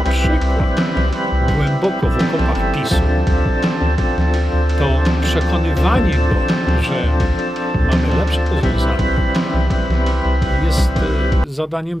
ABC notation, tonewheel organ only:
X:1
M:4/4
L:1/16
Q:1/4=84
K:Ddor
V:1 name="Tonewheel organ"
[G,CEB]6 [G,CEB]4- [G,CEB] [G,CEA]4- [G,CEA] | [F,CDA]6 [F,CDA]8- [F,CDA]2 | [F,CDA]6 [F,CDA]8- [F,CDA]2 | [G,CEB]6 [G,CEB]8- [G,CEB]2 |]